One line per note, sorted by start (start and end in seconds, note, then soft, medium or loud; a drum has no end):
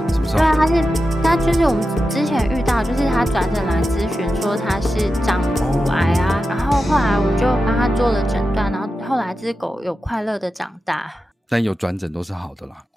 0.00 4.66 C3 medium
0.00 2.37 E3 medium
0.00 4.66 G3 medium
0.00 2.36 E4 medium
0.00 2.35 A4 medium
0.08 0.45 A1 medium
0.08 kick loud
0.08 shaker soft
0.23 high bongo soft
0.23 shaker soft
0.37 kick medium
0.37 shaker medium
0.52 0.88 A1 medium
0.52 high bongo medium
0.52 shaker soft
0.67 shaker soft
0.82 shaker soft
0.95 1.31 A1 medium
0.95 kick medium
0.95 high bongo soft
0.95 shaker medium
1.11 shaker soft
1.24 high bongo medium
1.24 shaker soft
1.39 1.74 E1 medium
1.39 shaker soft
1.53 kick medium
1.53 shaker medium
1.68 high bongo soft
1.68 shaker soft
1.82 shaker soft
1.97 2.06 A1 medium
1.97 high bongo medium
1.97 shaker soft
2.11 shaker medium
2.26 shaker soft
2.39 2.75 F1 loud
2.39 6.68 F3 medium
2.39 6.68 A3 medium
2.39 4.68 E4 medium
2.39 kick loud
2.39 high bongo soft
2.39 shaker soft
2.55 shaker soft
2.67 kick medium
2.67 high bongo medium
2.67 shaker medium
2.83 3.19 F1 medium
2.83 shaker soft
2.97 shaker soft
3.13 high bongo soft
3.13 shaker soft
3.25 3.62 F1 medium
3.25 kick medium
3.25 shaker medium
3.41 high bongo medium
3.41 shaker soft
3.55 shaker soft
3.69 4.05 C2 medium
3.69 shaker soft
3.82 kick medium
3.82 high bongo soft
3.82 shaker medium
3.99 shaker soft
4.11 high bongo medium
4.11 shaker soft
4.27 4.36 F1 medium
4.27 shaker soft
4.42 shaker medium
4.56 high bongo soft
4.56 shaker soft
4.69 5.06 A#1 medium
4.69 6.70 C3 medium
4.69 5.84 A#3 medium
4.69 5.84 D4 medium
4.69 kick loud
4.69 shaker soft
4.85 high bongo medium
4.85 shaker soft
4.99 kick medium
4.99 shaker medium
5.13 5.49 A#1 medium
5.13 shaker soft
5.28 high bongo soft
5.28 shaker soft
5.43 shaker soft
5.56 5.93 F1 medium
5.56 kick medium
5.56 high bongo medium
5.56 shaker medium
5.73 shaker soft
5.85 6.71 G3 medium
5.85 6.71 E4 medium
5.85 shaker soft
6.00 6.36 F2 medium
6.00 high bongo soft
6.00 shaker soft
6.14 kick medium
6.14 shaker medium
6.30 high bongo medium
6.30 shaker soft
6.43 shaker soft
6.58 6.71 F1 medium
6.58 kick soft
6.58 shaker soft
6.71 8.69 G1 medium
6.71 10.07 A#2 medium
6.71 10.07 F3 medium
6.71 10.07 G3 medium
6.71 10.07 A3 medium
6.71 10.07 D4 medium
6.71 kick loud
6.71 crash medium
6.71 high bongo soft